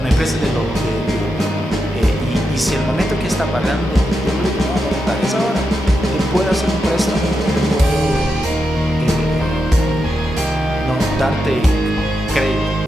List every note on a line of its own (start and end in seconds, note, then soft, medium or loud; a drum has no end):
0.00 0.12 G#3 medium
0.00 1.07 C4 medium
0.00 0.75 D#4 medium
0.00 3.93 D#4 medium
0.00 0.11 C5 medium
0.00 3.93 G5 medium
0.04 0.12 G#2 medium
0.04 0.13 D#3 medium
0.11 0.36 G1 medium
0.11 1.72 D#2 medium
0.11 0.19 D#2 medium
0.11 0.19 A#2 medium
0.11 3.93 A#4 medium
0.11 0.44 A#4 medium
0.11 7.76 C5 medium
0.11 kick loud
0.11 snare medium
0.11 crash medium
0.19 0.26 D#2 medium
0.19 0.27 A#2 medium
0.26 0.34 D#2 medium
0.26 0.35 A#2 medium
0.34 0.41 D#2 medium
0.34 0.42 A#2 medium
0.41 0.68 G1 medium
0.41 0.49 D#2 medium
0.41 0.50 A#2 medium
0.41 1.70 G3 medium
0.41 0.76 C5 medium
0.41 snare medium
0.50 0.57 D#2 medium
0.50 0.57 A#2 medium
0.57 0.64 D#2 medium
0.57 0.65 A#2 medium
0.64 0.72 D#2 medium
0.64 0.74 A#2 medium
0.73 0.99 G1 medium
0.73 0.79 D#2 medium
0.73 0.80 A#2 medium
0.73 1.39 D#4 medium
0.73 1.38 D#5 medium
0.73 snare medium
0.73 closed hi-hat medium
0.80 0.87 D#2 medium
0.80 0.87 A#2 medium
0.87 0.94 D#2 medium
0.87 0.95 A#2 medium
0.95 1.02 D#2 medium
0.95 1.04 A#2 medium
1.03 1.10 D#2 medium
1.03 1.10 A#2 medium
1.07 1.32 G1 medium
1.07 1.18 A#2 medium
1.07 2.68 A#3 medium
1.07 snare medium
1.11 1.17 D#2 medium
1.18 1.25 D#2 medium
1.18 1.25 A#2 medium
1.25 1.32 D#2 medium
1.25 1.33 A#2 medium
1.32 1.40 D#2 medium
1.32 1.41 A#2 medium
1.38 1.47 D#2 medium
1.38 1.64 G2 medium
1.38 1.49 A#2 medium
1.38 2.67 D#4 medium
1.38 1.72 D#5 medium
1.38 snare medium
1.38 closed hi-hat medium
1.47 1.55 D#2 medium
1.47 1.56 A#2 medium
1.56 1.63 D#2 medium
1.56 1.64 A#2 medium
1.63 1.70 D#2 medium
1.63 1.72 A#2 medium
1.71 1.96 G1 medium
1.71 1.78 D#2 medium
1.71 1.79 A#2 medium
1.71 2.34 G3 medium
1.71 2.04 D5 medium
1.71 snare medium
1.78 1.86 D#2 medium
1.78 1.87 A#2 medium
1.87 1.93 D#2 medium
1.87 1.95 A#2 medium
1.93 2.01 D#2 medium
1.93 2.03 A#2 medium
2.03 2.28 G1 medium
2.03 2.10 D#2 medium
2.03 3.64 D#2 medium
2.03 2.11 A#2 medium
2.03 2.36 C5 medium
2.03 kick loud
2.03 snare medium
2.03 closed hi-hat medium
2.10 2.17 D#2 medium
2.10 2.19 A#2 medium
2.18 2.25 D#2 medium
2.18 2.27 A#2 medium
2.26 2.32 D#2 medium
2.26 2.35 A#2 medium
2.33 2.59 G1 medium
2.33 2.40 D#2 medium
2.33 2.43 A#2 medium
2.33 3.61 G3 medium
2.33 2.68 A#4 medium
2.33 snare medium
2.41 2.49 D#2 medium
2.41 2.50 A#2 medium
2.49 2.56 D#2 medium
2.49 2.58 A#2 medium
2.56 2.64 D#2 medium
2.56 2.65 A#2 medium
2.65 2.92 G1 medium
2.65 2.71 D#2 medium
2.65 2.73 A#2 medium
2.65 3.30 D#4 medium
2.65 3.32 D#5 medium
2.65 snare medium
2.65 closed hi-hat medium
2.72 2.79 D#2 medium
2.72 2.80 A#2 medium
2.79 2.87 D#2 medium
2.79 2.88 A#2 medium
2.88 2.94 D#2 medium
2.88 2.95 A#2 medium
2.94 3.02 D#2 medium
2.94 3.03 A#2 medium
2.94 3.96 A#3 medium
2.99 3.24 G1 medium
2.99 snare medium
3.03 3.10 D#2 medium
3.03 3.11 A#2 medium
3.10 3.18 D#2 medium
3.10 3.19 A#2 medium
3.19 3.26 D#2 medium
3.19 3.25 A#2 medium
3.26 3.33 D#2 medium
3.26 3.33 A#2 medium
3.30 3.56 G1 medium
3.30 3.41 D#2 medium
3.30 4.58 D#4 medium
3.30 3.96 C5 medium
3.30 snare medium
3.30 closed hi-hat medium
3.35 3.41 A#2 medium
3.41 3.49 D#2 medium
3.41 3.49 A#2 medium
3.50 3.57 D#2 medium
3.50 3.57 A#2 medium
3.57 3.64 D#2 medium
3.57 3.65 A#2 medium
3.62 3.88 B1 medium
3.62 3.72 D#2 medium
3.62 3.73 A#2 medium
3.62 4.26 G3 medium
3.62 snare medium
3.73 3.79 D#2 medium
3.73 3.80 A#2 medium
3.80 3.87 D#2 medium
3.80 3.88 A#2 medium
3.88 3.96 D#2 medium
3.88 3.95 A#2 medium
3.94 4.20 C2 medium
3.94 5.55 C3 medium
3.94 4.03 C3 medium
3.94 4.03 G3 medium
3.94 7.76 D#4 medium
3.94 7.77 G4 medium
3.94 4.28 A#4 medium
3.94 7.77 G5 medium
3.94 kick loud
3.94 snare loud
4.03 4.10 C3 medium
4.03 4.11 G3 medium
4.10 4.18 C3 medium
4.10 4.19 G3 medium
4.10 snare medium
4.19 4.26 C3 medium
4.19 4.27 G3 medium
4.26 4.52 C2 medium
4.26 4.34 C3 medium
4.26 4.33 G3 medium
4.26 5.54 C4 medium
4.26 4.60 C5 medium
4.26 snare loud
4.33 4.42 C3 medium
4.33 4.41 G3 medium
4.42 4.49 C3 medium
4.42 4.49 G3 medium
4.42 snare loud
4.49 4.55 C3 medium
4.49 4.57 G3 medium
4.56 4.84 C2 medium
4.56 4.63 C3 medium
4.56 4.65 G3 medium
4.56 5.21 G4 medium
4.56 5.22 D#5 medium
4.60 snare loud
4.66 4.71 C3 medium
4.66 4.72 G3 medium
4.72 4.79 C3 medium
4.72 4.79 G3 medium
4.76 snare loud
4.80 4.86 C3 medium
4.80 4.87 G3 medium
4.87 5.16 C2 medium
4.87 4.94 C3 medium
4.87 4.94 G3 medium
4.87 6.51 D#4 medium
4.91 5.02 G3 medium
4.91 snare loud
4.96 5.03 C3 medium
5.02 5.10 C3 medium
5.02 5.10 G3 medium
5.07 5.18 C3 medium
5.07 snare loud
5.11 5.18 G3 medium
5.19 5.25 C3 medium
5.19 5.26 G3 medium
5.19 6.50 G4 medium
5.23 5.49 C3 loud
5.23 5.33 C3 medium
5.23 5.56 D#5 medium
5.23 snare loud
5.27 5.34 G3 medium
5.33 5.41 C3 medium
5.33 5.41 G3 medium
5.39 5.49 C3 medium
5.39 5.48 G3 medium
5.39 snare medium
5.49 5.56 C3 medium
5.49 5.56 G3 medium
5.54 5.81 C2 medium
5.54 5.64 C3 medium
5.54 5.64 G3 medium
5.54 6.18 C4 medium
5.54 5.88 D5 medium
5.54 snare loud
5.64 5.72 C3 medium
5.64 5.72 G3 medium
5.71 5.79 C3 medium
5.71 5.80 G3 medium
5.71 snare loud
5.79 5.87 C3 medium
5.79 5.88 G3 medium
5.86 6.13 C2 medium
5.86 7.47 C3 medium
5.86 5.96 C3 medium
5.86 5.97 G3 loud
5.86 6.20 C5 medium
5.86 kick loud
5.86 snare loud
5.96 6.03 C3 medium
5.96 6.04 G3 medium
6.03 6.11 C3 medium
6.03 6.11 G3 medium
6.03 snare loud
6.11 6.19 C3 medium
6.11 6.19 G3 medium
6.19 6.45 C2 medium
6.19 6.26 C3 medium
6.19 6.27 G3 medium
6.19 7.46 C4 medium
6.19 6.52 A#4 medium
6.19 snare loud
6.27 6.34 C3 medium
6.27 6.34 G3 medium
6.34 6.42 C3 medium
6.34 6.42 G3 medium
6.34 snare loud
6.42 6.50 C3 medium
6.42 6.49 G3 medium
6.50 6.76 C2 medium
6.50 6.57 C3 medium
6.50 6.57 G3 medium
6.50 7.13 G4 medium
6.50 7.16 D#5 medium
6.50 snare loud
6.57 6.64 C3 medium
6.57 6.65 G3 medium
6.65 6.72 C3 medium
6.65 6.72 G3 medium
6.65 snare loud
6.73 6.80 C3 medium
6.73 6.80 G3 medium
6.80 7.09 C2 loud
6.80 6.88 C3 medium
6.80 6.87 G3 loud
6.80 7.80 D#4 medium
6.80 snare loud
6.88 6.95 C3 medium
6.88 6.95 G3 medium
6.95 7.03 C3 medium
6.95 7.03 G3 medium
6.95 snare loud
7.03 7.10 C3 medium
7.03 7.11 G3 medium
7.07 7.19 C3 medium
7.07 snare loud
7.12 7.19 G3 medium
7.12 7.79 G4 medium
7.12 7.80 C5 medium
7.12 snare loud
7.16 7.41 C2 medium
7.16 7.27 C3 medium
7.16 7.27 G3 medium
7.24 7.35 C3 medium
7.24 7.35 G3 medium
7.24 snare loud
7.31 7.43 G3 medium
7.31 snare loud
7.36 7.42 C3 medium
7.36 snare medium
7.42 7.50 C3 medium
7.42 7.49 G3 medium
7.47 7.73 D2 medium
7.47 7.57 G3 medium
7.47 7.80 C4 medium
7.47 snare loud
7.51 7.57 C3 medium
7.56 7.64 C3 medium
7.56 7.65 G3 medium
7.56 snare loud
7.63 7.72 C3 medium
7.63 7.72 G3 medium
7.63 snare loud
7.71 7.80 C3 medium
7.71 7.80 G3 medium
7.71 snare loud
7.79 8.06 D#1 medium
7.79 9.40 D#2 medium
7.79 8.11 D#2 loud
7.79 8.11 A#2 loud
7.79 8.12 D#3 loud
7.79 11.60 D#4 medium
7.79 8.45 G4 medium
7.79 8.12 A#4 loud
7.79 11.61 A#4 medium
7.79 11.61 C5 medium
7.79 12.86 G5 medium
7.79 kick loud
7.79 crash loud
8.12 8.38 D#1 loud
8.12 8.44 D#2 medium
8.12 8.44 A#2 medium
8.12 8.45 D#3 medium
8.12 8.44 C5 medium
8.43 8.96 D#1 medium
8.43 8.76 D#2 loud
8.43 8.76 A#2 loud
8.43 8.76 D#3 loud
8.43 9.38 A#3 medium
8.43 9.07 A#4 medium
8.43 9.07 D#5 medium
8.43 closed hi-hat medium
8.75 9.07 D#2 medium
8.75 9.08 A#2 loud
8.75 10.36 D#3 medium
8.75 9.08 D#3 loud
9.07 9.34 D#1 medium
9.07 9.39 D#2 medium
9.07 9.40 A#2 loud
9.07 9.40 D#3 loud
9.07 9.42 A#4 medium
9.07 9.40 D#5 medium
9.07 snare medium
9.07 closed hi-hat medium
9.39 9.66 D#1 medium
9.39 9.71 D#2 loud
9.39 9.72 A#2 loud
9.39 9.72 D#3 loud
9.39 10.35 A#3 medium
9.39 9.73 C5 medium
9.39 9.72 D5 medium
9.71 9.98 A#1 medium
9.71 11.32 D#2 medium
9.71 10.03 D#2 medium
9.71 10.04 A#2 loud
9.71 10.04 D#3 loud
9.71 10.05 A#4 medium
9.71 10.05 C5 medium
9.71 kick loud
9.71 closed hi-hat medium
10.03 10.30 D#1 loud
10.03 10.36 D#2 medium
10.03 10.37 A#2 medium
10.03 10.36 D#3 medium
10.03 10.38 G#4 medium
10.03 10.36 A#4 medium
10.36 10.89 C2 medium
10.36 10.67 D#2 loud
10.36 10.68 A#2 loud
10.36 10.68 D#3 loud
10.36 11.30 A#3 medium
10.36 10.99 G4 medium
10.36 11.00 D#5 loud
10.36 closed hi-hat loud
10.67 10.99 D#2 medium
10.67 10.99 A#2 loud
10.67 11.63 D#3 medium
10.67 11.00 D#3 loud
10.99 11.53 G1 medium
10.99 11.31 D#2 medium
10.99 11.31 A#2 medium
10.99 11.32 D#3 loud
10.99 11.67 G3 medium
10.99 11.45 D#4 medium
10.99 11.65 C5 medium
10.99 snare loud
10.99 closed hi-hat medium
11.32 11.62 D#2 medium
11.32 11.62 A#2 loud
11.32 11.63 D#3 loud
11.32 11.64 A#3 medium
11.64 11.90 G#1 medium
11.64 12.86 G#2 medium
11.64 11.96 G#2 loud
11.64 11.96 D#3 loud
11.64 11.97 G#3 loud
11.64 12.86 D#4 medium
11.64 12.31 G#4 loud
11.64 12.86 G#4 medium
11.64 11.97 A#4 loud
11.64 12.86 C5 medium
11.64 kick loud
11.64 closed hi-hat medium
11.96 12.23 G#1 loud
11.96 12.29 G#2 medium
11.96 12.28 D#3 loud
11.96 12.30 G#3 medium
11.96 12.29 C5 medium
12.28 12.81 G#1 medium
12.28 12.59 G#2 medium
12.28 12.59 D#3 loud
12.28 12.60 G#3 loud
12.28 12.86 C4 medium
12.28 12.86 C5 loud
12.28 12.86 D#5 medium
12.28 closed hi-hat medium
12.60 12.86 G#2 medium
12.60 12.86 D#3 medium
12.60 12.86 D#3 loud
12.60 12.86 G#3 loud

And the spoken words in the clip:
Una empresa de lo... De, de, de eh, y, y, si el momento que está pagando, yo le digo, no, no me pagues ahora, te puedo hacer un préstamo o te puedo eh, eh, no, darte crédito